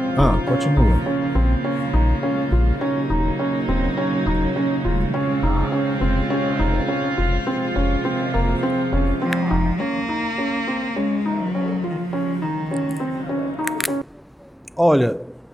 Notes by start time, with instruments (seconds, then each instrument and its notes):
Already playing: string section C3 F3 G#3 F4
0.18 analog synth bass F1, felt piano D#4
0.47 string section C#3 A#3, felt piano C#4
0.77 analog synth bass A#1, felt piano D#4
1.06 felt piano C#4
1.35 analog synth bass A#1, felt piano C4
1.64 felt piano C#4
1.93 analog synth bass A#1, felt piano D#4
2.23 felt piano C#4
2.51 analog synth bass A#1, felt piano F4
2.80 string section C#3 F#3 A#3 D#4, felt piano C#4
3.10 analog synth bass D#1, felt piano D#4
3.39 felt piano C#4
3.68 analog synth bass D#1, felt piano C4
3.97 felt piano C#4
4.26 analog synth bass D#1, felt piano D#4
4.56 felt piano C#4
4.84 analog synth bass D#1, felt piano F4
5.13 string section G#3 C4 F4, felt piano C#4
5.42 analog synth bass F1, felt piano D#4
5.72 felt piano C#4
6.01 analog synth bass F1, felt piano C4
6.30 felt piano C#4
6.59 analog synth bass F1, felt piano D#4
6.88 felt piano C#4
7.18 analog synth bass F1, felt piano F4
7.47 string section C3 F3 G#3, felt piano C4
7.76 analog synth bass F1, felt piano C#4
8.05 felt piano C4
8.34 analog synth bass F1, felt piano A#3
8.63 felt piano C4
8.92 analog synth bass F1, felt piano C#4
9.22 cello F3, felt piano C4
9.50 analog synth bass F1, felt piano D#4
9.80 string section C#3 A#3 F4, cello A#3, felt piano C#4
10.09 felt piano D#4
10.38 felt piano C#4
10.67 felt piano C4
10.96 cello G#3, felt piano C#4
11.25 felt piano D#4
11.40 cello F#3
11.55 felt piano C#4
11.84 cello F3, felt piano F4
11.91 cello D#3
11.98 cello F3
12.13 string section F#3 D#4, felt piano C#4
12.42 cello D#3, felt piano D#4
12.71 felt piano C#4
13.00 felt piano C4
13.29 felt piano C#4
13.58 felt piano D#4
13.88 felt piano C#4